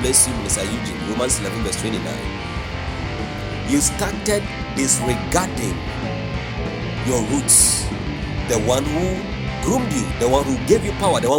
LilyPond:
<<
  \new Staff \with { instrumentName = "Distorted electric guitar" } { \clef bass \time 4/4 \key f \major \tempo 4 = 191 <f, c f>4. <ees bes ees'>4. <ees bes ees'>4 | <bes, f bes>4. <bes, f bes>4. <bes, f bes>4 | <f, c f>4. <g, d g>4. <g, d g>4 | <c g c'>4. <c g c'>4. <c g c'>4 |
<f, c f>4. <f, c f>4. <f, c f>4 | <bes, f bes>4. <bes, f bes>4. <bes, f bes>4 | <g, d g>4. <g, d g>4. <g, d g>4 | <c g c'>4. <c g c'>4. <c g c'>4 |
<f, c f>4. <f, c f>4. <f, c f>4 | }
  \new Staff \with { instrumentName = "Distorted electric guitar" } { \clef bass \time 4/4 \key f \major <f, c f>4. <ees bes ees'>2~ <ees bes ees'>8 | <bes, f bes>2.~ <bes, f bes>8 <bes, f bes>8 | <f, c f>4. <g, d g>2~ <g, d g>8 | <c g c'>8 <c g>8 <c g>8 <c g>8 <c g c'>8 <c g>8 <c g>8 <c g>8 |
<f, c f>8 <f, c>8 <f, c>8 <f, c>8 <f, c>8 <f, c f>8 <f, c>8 <f, c>8 | <bes, f bes>8 <bes, f>8 <bes, f>8 <bes, f>8 <bes, f bes>8 <bes, f>8 <bes, f>8 <bes, f>8 | <g, d g>8 <g, d>8 <g, d>8 <g, d>8 <g, d>8 <g, d g>8 <g, d>8 <g, d>8 | <c g c'>8 <c g>8 <c g>8 <c g>8 <c g c'>8 <c g>8 <c g>8 <c g>8 |
<f, c f>8 <f, c>8 <f, c>8 <f, c>8 <f, c>8 <f, c f>8 <f, c>8 <f, c>8 | }
  \new Staff \with { instrumentName = "Distorted electric guitar" } { \clef bass \time 4/4 \key f \major <f, c f>4. <ees bes ees'>2~ <ees bes ees'>8 | <bes, f bes>1 | <f, c f>4. <g, d g>2~ <g, d g>8 | <c g c'>8 <c g>8 <c g>8 <c g>8 <c g c'>8 <c g>8 <c g>8 <c g>8 |
<f, c f>8 <f, c>8 <f, c>8 <f, c>8 <f, c>8 <f, c f>8 <f, c>8 <f, c>8 | <bes, f bes>8 <bes, f>8 <bes, f>8 <bes, f>8 <bes, f bes>8 <bes, f>8 <bes, f>8 <bes, f>8 | <g, d g>8 <g, d>8 <g, d>8 <g, d>8 <g, d>8 <g, d g>8 <g, d>8 <g, d>8 | <c g c'>8 <c g>8 <c g>8 <c g>8 <c g c'>8 <c g>8 <c g>8 <c g>8 |
<f, c f>8 <f, c>8 <f, c>8 <f, c>8 <f, c>8 <f, c f>8 <f, c>8 <f, c>8 | }
  \new Staff \with { instrumentName = "Picked electric bass" } { \clef bass \time 4/4 \key f \major f,,8 f,,8 f,,8 ees,8 bes,,8 ees,8 ees,8 ees,8 | bes,,8 bes,,8 f,8 bes,,8 bes,,4 g,8 e,,8 | f,,8 f,,8 f,,8 g,,8 d,8 g,,8 g,,8 b,,8 | c,4 c,8 c,8 c,4 c,4 |
f,,8 f,,8 f,,8 c,8 f,,8 bes,,8 a,,4 | bes,,4 bes,,8 bes,,8 bes,,4 bes,,4 | g,,8 g,,8 g,,8 d,8 g,,8 c,8 g,,4 | c,4 c,8 c,8 c,4 c,4 |
f,,8 f,,8 f,,8 c,8 f,,8 bes,,8 a,,4 | }
  \new DrumStaff \with { instrumentName = "Drums" } \drummode { \time 4/4 <hho bd>4 <hho bd>8 <cymc bd>8 sn4 hho4 | <hho bd>4 <hho bd>4 <hho sn>4 <hho bd>4 | <hho bd>4 <hho bd>8 bd8 <hho sn>4 sn8 tomfh8 | <cymc bd>8. bd16 <cymc sn>8 bd8 <cymc bd>8 bd8 <cymc sn>4 |
<cymc bd>8. bd16 <cymc sn>8 bd8 <cymc bd>8 bd8 <cymc sn>4 | <cymc bd>8. bd16 <cymc sn>8 bd8 <cymc bd>8 bd8 <cymc sn>4 | <cymc bd>8. bd16 <cymc sn>8 bd8 <cymc bd>8 bd8 <cymc sn>4 | <cymc bd>8. bd16 <cymc sn>8 bd8 <cymc bd>8 bd8 <cymc sn>4 |
<cymc bd>8. bd16 <cymc sn>8 bd8 <cymc bd>8 bd8 <cymc sn>4 | }
>>